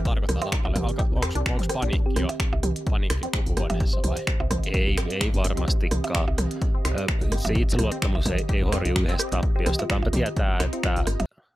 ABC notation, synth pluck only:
X:1
M:4/4
L:1/16
Q:"Swing 16ths" 1/4=128
K:Cm
V:1 name="Synth pluck"
z16 | z G G z8 z3 G G | z c c z12 z | z16 |
z16 | z G G F F z6 F2 z3 |]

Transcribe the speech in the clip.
tarkoittaa Tampalle? Onko paniikki jo, paniikki jo pukuhuoneessa vai? Ei, ei varmastikaan. Se itseluottamus ei, ei horju yhdestä tappiosta. Tampa tietää, että